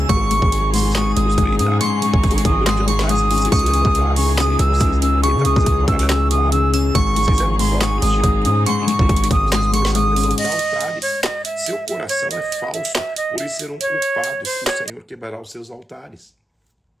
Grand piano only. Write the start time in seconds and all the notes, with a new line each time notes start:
Already playing: C#3 C#4
0.09 G#2
0.31 G#2
0.74 G#2
0.95 G#2
1.16 G#2
1.38 G#2
1.59 C#4
1.81 G#2
2.02 G#2
2.45 G#2
2.66 G#2
2.87 G#2
3.10 G#2
3.31 C#4
3.52 C#3
3.73 C#3
4.17 C#3
4.38 C#3
4.59 C#3
4.81 C#3
5.02 C#4
5.23 C#3
5.45 C#3
5.89 C#3
6.10 C#3
6.31 C#3
6.52 C#3
6.74 C#4
6.95 G#2
7.17 G#2
7.60 G#2
7.81 G#2
8.02 G#2
8.24 G#2
8.45 C#4
8.67 G#2
8.87 G#2
9.31 G#2
9.52 G#2
9.73 G#2
9.95 G#2
10.16 C#4